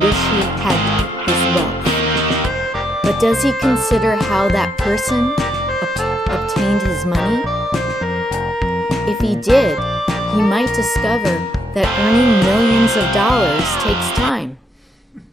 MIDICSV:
0, 0, Header, 1, 6, 480
1, 0, Start_track
1, 0, Key_signature, -1, "major"
1, 0, Tempo, 585938
1, 93, Time_signature, 4, 2, 24, 8
1, 11722, End_track
2, 0, Start_track
2, 0, Title_t, "Harmonica"
2, 0, Program_c, 0, 22
2, 2006, Note_on_c, 0, 72, 98
2, 2229, Note_off_c, 0, 72, 0
2, 2247, Note_on_c, 0, 67, 64
2, 2247, Note_on_c, 0, 70, 64
2, 2247, Note_on_c, 0, 74, 92
2, 2298, Note_off_c, 0, 70, 0
2, 2315, Note_off_c, 0, 67, 0
2, 2470, Note_off_c, 0, 74, 0
2, 2494, Note_on_c, 0, 74, 97
2, 2729, Note_on_c, 0, 72, 89
2, 2741, Note_off_c, 0, 74, 0
2, 2968, Note_off_c, 0, 72, 0
2, 2972, Note_on_c, 0, 62, 60
2, 2972, Note_on_c, 0, 65, 60
2, 2972, Note_on_c, 0, 69, 85
2, 3024, Note_off_c, 0, 62, 0
2, 3042, Note_off_c, 0, 65, 0
2, 3193, Note_off_c, 0, 69, 0
2, 3210, Note_on_c, 0, 69, 77
2, 3458, Note_on_c, 0, 72, 93
2, 3470, Note_off_c, 0, 69, 0
2, 3814, Note_off_c, 0, 72, 0
2, 3940, Note_on_c, 0, 67, 66
2, 3940, Note_on_c, 0, 69, 66
2, 3940, Note_on_c, 0, 72, 94
2, 3990, Note_off_c, 0, 69, 0
2, 3993, Note_off_c, 0, 67, 0
2, 4179, Note_on_c, 0, 74, 90
2, 4192, Note_off_c, 0, 72, 0
2, 4415, Note_off_c, 0, 74, 0
2, 4420, Note_on_c, 0, 67, 63
2, 4420, Note_on_c, 0, 70, 63
2, 4420, Note_on_c, 0, 74, 89
2, 4483, Note_off_c, 0, 70, 0
2, 4494, Note_off_c, 0, 67, 0
2, 4666, Note_on_c, 0, 72, 91
2, 4678, Note_off_c, 0, 74, 0
2, 4899, Note_off_c, 0, 72, 0
2, 4905, Note_on_c, 0, 69, 81
2, 5123, Note_off_c, 0, 69, 0
2, 5153, Note_on_c, 0, 62, 56
2, 5153, Note_on_c, 0, 65, 56
2, 5153, Note_on_c, 0, 69, 80
2, 5212, Note_off_c, 0, 62, 0
2, 5219, Note_off_c, 0, 65, 0
2, 5394, Note_on_c, 0, 72, 93
2, 5406, Note_off_c, 0, 69, 0
2, 5745, Note_off_c, 0, 72, 0
2, 5877, Note_on_c, 0, 63, 59
2, 5877, Note_on_c, 0, 67, 59
2, 5877, Note_on_c, 0, 70, 85
2, 5929, Note_off_c, 0, 67, 0
2, 5944, Note_off_c, 0, 63, 0
2, 6091, Note_off_c, 0, 70, 0
2, 6114, Note_on_c, 0, 74, 87
2, 6356, Note_on_c, 0, 72, 88
2, 6368, Note_off_c, 0, 74, 0
2, 6583, Note_on_c, 0, 70, 81
2, 6596, Note_off_c, 0, 72, 0
2, 6821, Note_off_c, 0, 70, 0
2, 6829, Note_on_c, 0, 70, 77
2, 7512, Note_off_c, 0, 70, 0
2, 7781, Note_on_c, 0, 67, 62
2, 7781, Note_on_c, 0, 69, 62
2, 7781, Note_on_c, 0, 72, 89
2, 7848, Note_off_c, 0, 67, 0
2, 7849, Note_off_c, 0, 69, 0
2, 8018, Note_on_c, 0, 74, 94
2, 8031, Note_off_c, 0, 72, 0
2, 8259, Note_off_c, 0, 74, 0
2, 8271, Note_on_c, 0, 67, 68
2, 8271, Note_on_c, 0, 70, 68
2, 8271, Note_on_c, 0, 74, 97
2, 8326, Note_off_c, 0, 70, 0
2, 8334, Note_off_c, 0, 67, 0
2, 8489, Note_off_c, 0, 74, 0
2, 8515, Note_on_c, 0, 70, 90
2, 9433, Note_off_c, 0, 70, 0
2, 9704, Note_on_c, 0, 67, 56
2, 9704, Note_on_c, 0, 69, 56
2, 9704, Note_on_c, 0, 72, 80
2, 9757, Note_off_c, 0, 69, 0
2, 9774, Note_off_c, 0, 67, 0
2, 10148, Note_off_c, 0, 72, 0
2, 10183, Note_on_c, 0, 72, 85
2, 10671, Note_on_c, 0, 79, 94
2, 10684, Note_off_c, 0, 72, 0
2, 10899, Note_off_c, 0, 79, 0
2, 10904, Note_on_c, 0, 77, 91
2, 11346, Note_off_c, 0, 77, 0
2, 11611, Note_on_c, 0, 72, 91
2, 11722, Note_off_c, 0, 72, 0
2, 11722, End_track
3, 0, Start_track
3, 0, Title_t, "Tonewheel organ"
3, 0, Program_c, 1, 16
3, 0, Note_on_c, 1, 63, 71
3, 0, Note_on_c, 1, 70, 72
3, 0, Note_on_c, 1, 75, 73
3, 93, Note_off_c, 1, 63, 0
3, 93, Note_off_c, 1, 70, 0
3, 97, Note_off_c, 1, 75, 0
3, 103, Note_on_c, 1, 60, 67
3, 103, Note_on_c, 1, 69, 67
3, 105, Note_on_c, 1, 77, 70
3, 110, Note_on_c, 1, 65, 67
3, 1518, Note_off_c, 1, 60, 0
3, 1519, Note_off_c, 1, 69, 0
3, 1520, Note_off_c, 1, 77, 0
3, 1522, Note_off_c, 1, 65, 0
3, 1522, Note_on_c, 1, 75, 69
3, 1524, Note_on_c, 1, 70, 70
3, 1528, Note_on_c, 1, 63, 68
3, 1999, Note_off_c, 1, 75, 0
3, 2000, Note_off_c, 1, 70, 0
3, 2002, Note_off_c, 1, 63, 0
3, 11722, End_track
4, 0, Start_track
4, 0, Title_t, "Distorted electric guitar"
4, 0, Program_c, 2, 30
4, 0, Note_on_c, 2, 51, 91
4, 0, Note_on_c, 2, 58, 89
4, 0, Note_on_c, 2, 63, 99
4, 87, Note_off_c, 2, 51, 0
4, 88, Note_off_c, 2, 58, 0
4, 90, Note_off_c, 2, 63, 0
4, 93, Note_on_c, 2, 41, 92
4, 101, Note_on_c, 2, 48, 96
4, 104, Note_on_c, 2, 53, 111
4, 325, Note_off_c, 2, 41, 0
4, 329, Note_off_c, 2, 48, 0
4, 331, Note_off_c, 2, 53, 0
4, 336, Note_on_c, 2, 41, 60
4, 339, Note_on_c, 2, 48, 71
4, 525, Note_off_c, 2, 41, 0
4, 527, Note_off_c, 2, 48, 0
4, 573, Note_on_c, 2, 44, 96
4, 577, Note_on_c, 2, 51, 96
4, 581, Note_on_c, 2, 56, 94
4, 804, Note_off_c, 2, 44, 0
4, 806, Note_off_c, 2, 51, 0
4, 808, Note_off_c, 2, 56, 0
4, 1053, Note_on_c, 2, 53, 89
4, 1055, Note_on_c, 2, 60, 88
4, 1061, Note_on_c, 2, 65, 98
4, 1283, Note_off_c, 2, 53, 0
4, 1284, Note_off_c, 2, 60, 0
4, 1287, Note_off_c, 2, 65, 0
4, 1292, Note_on_c, 2, 41, 60
4, 1297, Note_on_c, 2, 48, 65
4, 1482, Note_off_c, 2, 41, 0
4, 1484, Note_off_c, 2, 48, 0
4, 1526, Note_on_c, 2, 51, 96
4, 1534, Note_on_c, 2, 58, 102
4, 1536, Note_on_c, 2, 63, 101
4, 1999, Note_off_c, 2, 51, 0
4, 2003, Note_off_c, 2, 58, 0
4, 2004, Note_off_c, 2, 63, 0
4, 9699, Note_on_c, 2, 41, 80
4, 9713, Note_on_c, 2, 48, 86
4, 9724, Note_on_c, 2, 53, 93
4, 10409, Note_off_c, 2, 48, 0
4, 10417, Note_off_c, 2, 53, 0
4, 10420, Note_on_c, 2, 53, 77
4, 10432, Note_on_c, 2, 48, 71
4, 10440, Note_off_c, 2, 41, 0
4, 10443, Note_on_c, 2, 41, 62
4, 11122, Note_off_c, 2, 41, 0
4, 11122, Note_off_c, 2, 53, 0
4, 11128, Note_off_c, 2, 48, 0
4, 11132, Note_on_c, 2, 41, 70
4, 11143, Note_on_c, 2, 48, 79
4, 11152, Note_on_c, 2, 53, 83
4, 11597, Note_off_c, 2, 41, 0
4, 11603, Note_off_c, 2, 48, 0
4, 11607, Note_off_c, 2, 53, 0
4, 11612, Note_on_c, 2, 41, 82
4, 11619, Note_on_c, 2, 48, 88
4, 11632, Note_on_c, 2, 53, 99
4, 11722, Note_off_c, 2, 41, 0
4, 11722, Note_off_c, 2, 48, 0
4, 11722, Note_off_c, 2, 53, 0
4, 11722, End_track
5, 0, Start_track
5, 0, Title_t, "Fingered electric bass"
5, 0, Program_c, 3, 33
5, 96, Note_on_c, 3, 29, 97
5, 317, Note_off_c, 3, 29, 0
5, 334, Note_on_c, 3, 29, 77
5, 555, Note_off_c, 3, 29, 0
5, 574, Note_on_c, 3, 32, 96
5, 795, Note_off_c, 3, 32, 0
5, 1044, Note_on_c, 3, 41, 98
5, 1269, Note_off_c, 3, 41, 0
5, 1294, Note_on_c, 3, 29, 89
5, 1514, Note_off_c, 3, 29, 0
5, 1523, Note_on_c, 3, 39, 89
5, 1972, Note_off_c, 3, 39, 0
5, 2004, Note_on_c, 3, 29, 81
5, 2150, Note_off_c, 3, 29, 0
5, 2249, Note_on_c, 3, 29, 86
5, 2393, Note_off_c, 3, 29, 0
5, 2484, Note_on_c, 3, 29, 84
5, 2630, Note_off_c, 3, 29, 0
5, 2721, Note_on_c, 3, 36, 79
5, 2868, Note_off_c, 3, 36, 0
5, 2964, Note_on_c, 3, 36, 85
5, 3110, Note_off_c, 3, 36, 0
5, 3203, Note_on_c, 3, 36, 86
5, 3350, Note_off_c, 3, 36, 0
5, 3445, Note_on_c, 3, 29, 80
5, 3591, Note_off_c, 3, 29, 0
5, 3684, Note_on_c, 3, 41, 75
5, 3831, Note_off_c, 3, 41, 0
5, 3924, Note_on_c, 3, 29, 84
5, 4072, Note_off_c, 3, 29, 0
5, 4155, Note_on_c, 3, 29, 78
5, 4305, Note_off_c, 3, 29, 0
5, 4404, Note_on_c, 3, 29, 87
5, 4697, Note_off_c, 3, 29, 0
5, 4881, Note_on_c, 3, 29, 85
5, 5030, Note_off_c, 3, 29, 0
5, 5135, Note_on_c, 3, 29, 93
5, 5280, Note_off_c, 3, 29, 0
5, 5374, Note_on_c, 3, 36, 83
5, 5520, Note_off_c, 3, 36, 0
5, 5612, Note_on_c, 3, 29, 83
5, 5759, Note_off_c, 3, 29, 0
5, 5851, Note_on_c, 3, 34, 93
5, 5998, Note_off_c, 3, 34, 0
5, 6094, Note_on_c, 3, 34, 84
5, 6240, Note_off_c, 3, 34, 0
5, 6325, Note_on_c, 3, 34, 87
5, 6474, Note_off_c, 3, 34, 0
5, 6563, Note_on_c, 3, 41, 88
5, 6713, Note_off_c, 3, 41, 0
5, 6807, Note_on_c, 3, 29, 90
5, 6956, Note_off_c, 3, 29, 0
5, 7056, Note_on_c, 3, 41, 92
5, 7202, Note_off_c, 3, 41, 0
5, 7286, Note_on_c, 3, 34, 81
5, 7435, Note_off_c, 3, 34, 0
5, 7534, Note_on_c, 3, 46, 78
5, 7681, Note_off_c, 3, 46, 0
5, 7776, Note_on_c, 3, 34, 88
5, 7922, Note_off_c, 3, 34, 0
5, 8013, Note_on_c, 3, 34, 82
5, 8160, Note_off_c, 3, 34, 0
5, 8255, Note_on_c, 3, 34, 88
5, 8547, Note_off_c, 3, 34, 0
5, 8732, Note_on_c, 3, 34, 84
5, 8879, Note_off_c, 3, 34, 0
5, 8975, Note_on_c, 3, 34, 89
5, 9121, Note_off_c, 3, 34, 0
5, 9211, Note_on_c, 3, 41, 79
5, 9358, Note_off_c, 3, 41, 0
5, 9455, Note_on_c, 3, 28, 81
5, 9601, Note_off_c, 3, 28, 0
5, 9694, Note_on_c, 3, 29, 84
5, 9840, Note_off_c, 3, 29, 0
5, 9930, Note_on_c, 3, 29, 83
5, 10078, Note_off_c, 3, 29, 0
5, 10171, Note_on_c, 3, 29, 86
5, 10318, Note_off_c, 3, 29, 0
5, 10409, Note_on_c, 3, 36, 81
5, 10556, Note_off_c, 3, 36, 0
5, 10656, Note_on_c, 3, 36, 86
5, 10801, Note_off_c, 3, 36, 0
5, 10894, Note_on_c, 3, 36, 91
5, 11039, Note_off_c, 3, 36, 0
5, 11139, Note_on_c, 3, 29, 83
5, 11282, Note_off_c, 3, 29, 0
5, 11371, Note_on_c, 3, 41, 79
5, 11517, Note_off_c, 3, 41, 0
5, 11610, Note_on_c, 3, 29, 86
5, 11722, Note_off_c, 3, 29, 0
5, 11722, End_track
6, 0, Start_track
6, 0, Title_t, "Drums"
6, 97, Note_on_c, 9, 36, 112
6, 98, Note_on_c, 9, 42, 94
6, 179, Note_off_c, 9, 36, 0
6, 180, Note_off_c, 9, 42, 0
6, 340, Note_on_c, 9, 42, 75
6, 422, Note_off_c, 9, 42, 0
6, 459, Note_on_c, 9, 38, 31
6, 541, Note_off_c, 9, 38, 0
6, 575, Note_on_c, 9, 42, 97
6, 576, Note_on_c, 9, 38, 110
6, 657, Note_off_c, 9, 42, 0
6, 658, Note_off_c, 9, 38, 0
6, 809, Note_on_c, 9, 42, 68
6, 811, Note_on_c, 9, 36, 85
6, 891, Note_off_c, 9, 42, 0
6, 893, Note_off_c, 9, 36, 0
6, 1049, Note_on_c, 9, 42, 89
6, 1131, Note_off_c, 9, 42, 0
6, 1288, Note_on_c, 9, 42, 69
6, 1370, Note_off_c, 9, 42, 0
6, 1528, Note_on_c, 9, 42, 88
6, 1529, Note_on_c, 9, 38, 110
6, 1610, Note_off_c, 9, 42, 0
6, 1611, Note_off_c, 9, 38, 0
6, 1767, Note_on_c, 9, 38, 65
6, 1849, Note_off_c, 9, 38, 0
6, 1888, Note_on_c, 9, 38, 88
6, 1970, Note_off_c, 9, 38, 0
6, 2004, Note_on_c, 9, 42, 55
6, 2006, Note_on_c, 9, 36, 97
6, 2086, Note_off_c, 9, 42, 0
6, 2088, Note_off_c, 9, 36, 0
6, 2489, Note_on_c, 9, 42, 62
6, 2490, Note_on_c, 9, 38, 103
6, 2571, Note_off_c, 9, 42, 0
6, 2572, Note_off_c, 9, 38, 0
6, 2965, Note_on_c, 9, 42, 57
6, 3047, Note_off_c, 9, 42, 0
6, 3205, Note_on_c, 9, 36, 78
6, 3208, Note_on_c, 9, 38, 31
6, 3287, Note_off_c, 9, 36, 0
6, 3290, Note_off_c, 9, 38, 0
6, 3445, Note_on_c, 9, 42, 60
6, 3446, Note_on_c, 9, 38, 100
6, 3527, Note_off_c, 9, 42, 0
6, 3528, Note_off_c, 9, 38, 0
6, 3685, Note_on_c, 9, 36, 77
6, 3767, Note_off_c, 9, 36, 0
6, 3919, Note_on_c, 9, 42, 55
6, 3924, Note_on_c, 9, 36, 98
6, 4001, Note_off_c, 9, 42, 0
6, 4006, Note_off_c, 9, 36, 0
6, 4405, Note_on_c, 9, 42, 58
6, 4406, Note_on_c, 9, 38, 106
6, 4487, Note_off_c, 9, 42, 0
6, 4488, Note_off_c, 9, 38, 0
6, 4530, Note_on_c, 9, 38, 30
6, 4612, Note_off_c, 9, 38, 0
6, 4887, Note_on_c, 9, 42, 54
6, 4969, Note_off_c, 9, 42, 0
6, 5132, Note_on_c, 9, 36, 84
6, 5214, Note_off_c, 9, 36, 0
6, 5375, Note_on_c, 9, 42, 53
6, 5376, Note_on_c, 9, 38, 102
6, 5457, Note_off_c, 9, 42, 0
6, 5458, Note_off_c, 9, 38, 0
6, 5615, Note_on_c, 9, 36, 80
6, 5697, Note_off_c, 9, 36, 0
6, 5857, Note_on_c, 9, 36, 105
6, 5857, Note_on_c, 9, 42, 51
6, 5939, Note_off_c, 9, 36, 0
6, 5939, Note_off_c, 9, 42, 0
6, 6340, Note_on_c, 9, 42, 60
6, 6341, Note_on_c, 9, 38, 99
6, 6422, Note_off_c, 9, 42, 0
6, 6423, Note_off_c, 9, 38, 0
6, 6459, Note_on_c, 9, 38, 30
6, 6541, Note_off_c, 9, 38, 0
6, 6818, Note_on_c, 9, 42, 59
6, 6900, Note_off_c, 9, 42, 0
6, 7059, Note_on_c, 9, 36, 81
6, 7141, Note_off_c, 9, 36, 0
6, 7300, Note_on_c, 9, 42, 60
6, 7301, Note_on_c, 9, 38, 101
6, 7382, Note_off_c, 9, 42, 0
6, 7383, Note_off_c, 9, 38, 0
6, 7539, Note_on_c, 9, 36, 82
6, 7621, Note_off_c, 9, 36, 0
6, 7779, Note_on_c, 9, 36, 104
6, 7780, Note_on_c, 9, 42, 63
6, 7861, Note_off_c, 9, 36, 0
6, 7862, Note_off_c, 9, 42, 0
6, 8259, Note_on_c, 9, 38, 101
6, 8259, Note_on_c, 9, 42, 60
6, 8341, Note_off_c, 9, 38, 0
6, 8341, Note_off_c, 9, 42, 0
6, 8742, Note_on_c, 9, 42, 55
6, 8824, Note_off_c, 9, 42, 0
6, 8978, Note_on_c, 9, 36, 81
6, 8978, Note_on_c, 9, 38, 31
6, 9060, Note_off_c, 9, 36, 0
6, 9060, Note_off_c, 9, 38, 0
6, 9217, Note_on_c, 9, 42, 53
6, 9218, Note_on_c, 9, 38, 94
6, 9299, Note_off_c, 9, 42, 0
6, 9300, Note_off_c, 9, 38, 0
6, 9457, Note_on_c, 9, 36, 80
6, 9539, Note_off_c, 9, 36, 0
6, 9694, Note_on_c, 9, 42, 56
6, 9697, Note_on_c, 9, 36, 98
6, 9776, Note_off_c, 9, 42, 0
6, 9779, Note_off_c, 9, 36, 0
6, 10174, Note_on_c, 9, 38, 102
6, 10174, Note_on_c, 9, 42, 56
6, 10255, Note_off_c, 9, 42, 0
6, 10256, Note_off_c, 9, 38, 0
6, 10536, Note_on_c, 9, 38, 32
6, 10618, Note_off_c, 9, 38, 0
6, 10654, Note_on_c, 9, 42, 57
6, 10736, Note_off_c, 9, 42, 0
6, 10895, Note_on_c, 9, 36, 78
6, 10977, Note_off_c, 9, 36, 0
6, 11134, Note_on_c, 9, 42, 54
6, 11135, Note_on_c, 9, 38, 101
6, 11216, Note_off_c, 9, 38, 0
6, 11216, Note_off_c, 9, 42, 0
6, 11374, Note_on_c, 9, 36, 77
6, 11456, Note_off_c, 9, 36, 0
6, 11612, Note_on_c, 9, 42, 61
6, 11613, Note_on_c, 9, 36, 104
6, 11694, Note_off_c, 9, 42, 0
6, 11695, Note_off_c, 9, 36, 0
6, 11722, End_track
0, 0, End_of_file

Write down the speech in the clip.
wish he had his wealth. But does he consider how that person obtained his money? If he did, he might discover that earning millions of dollars takes time